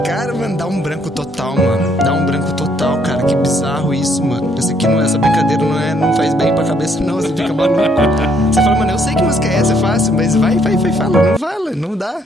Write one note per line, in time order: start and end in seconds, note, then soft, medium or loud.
0.00 1.54 G2 medium
0.00 0.32 D3 soft
0.00 0.11 G3 soft
0.00 1.12 B3 soft
0.00 0.70 D4 soft
0.00 1.60 B4 soft
0.00 1.60 D5 medium
0.00 1.61 E5 medium
0.00 1.60 F#5 medium
0.00 0.69 G5 medium
0.11 0.51 G3 soft
0.32 1.54 D3 soft
0.53 0.94 G3 soft
0.75 1.56 D4 soft
0.95 1.36 G3 soft
1.15 1.56 B3 soft
1.37 1.58 G3 soft
1.57 4.78 F#2 medium
1.57 3.18 A#4 soft
1.57 2.01 C#5 medium
1.79 2.18 F#3 soft
1.99 3.21 C#3 soft
1.99 2.77 F5 medium
2.20 2.60 F#3 soft
2.41 3.99 C#4 soft
2.62 3.01 F#3 soft
2.81 4.38 A#3 soft
2.81 3.12 D#5 medium
3.03 3.41 F#3 soft
3.13 3.21 D#5 soft
3.22 3.61 C#3 soft
3.22 4.79 A#4 soft
3.22 4.38 C#5 medium
3.43 3.82 F#3 soft
3.63 4.79 C#3 soft
3.83 4.20 F#3 soft
4.02 4.79 C#4 soft
4.22 4.61 F#3 soft
4.42 4.81 A#3 soft
4.62 4.82 F#3 soft
4.81 7.95 A2 medium
4.81 6.38 C#5 medium
4.81 5.24 E5 medium
5.01 5.40 C#4 soft
5.20 6.39 E3 soft
5.20 5.98 G#5 medium
5.41 5.80 C#4 soft
5.60 7.16 A4 soft
5.82 6.18 C#4 soft
6.01 7.55 E4 soft
6.01 6.43 F#5 medium
6.20 6.59 C#4 soft
6.40 6.78 E3 soft
6.40 7.57 C#5 soft
6.40 7.63 E5 medium
6.60 6.97 C#4 soft
6.79 7.95 E3 soft
6.99 7.37 C#4 soft
7.19 7.96 A4 soft
7.38 7.77 C#4 soft
7.59 7.98 E4 soft
7.59 7.80 C#5 medium
7.78 7.98 C#4 soft
7.78 7.99 D#5 medium
7.97 11.10 D2 medium
7.97 9.53 F#4 soft
7.97 8.60 D5 medium
8.18 8.55 D3 soft
8.38 9.54 A2 soft
8.56 8.96 D3 soft
8.56 9.19 F#5 medium
8.78 10.31 A3 soft
8.97 9.34 D3 soft
9.16 10.71 F#3 soft
9.16 9.57 E5 medium
9.36 9.74 D3 soft
9.54 9.93 A2 medium
9.54 11.11 F#4 soft
9.54 10.30 D5 medium
9.76 10.12 D3 soft
9.95 11.11 A2 soft
10.14 10.52 D3 soft
10.33 11.12 A3 soft
10.54 10.94 D3 soft
10.73 11.13 F#3 soft
10.95 11.15 D3 soft
11.14 11.37 F#2 medium
11.14 11.37 A#4 soft
11.14 11.37 C#5 medium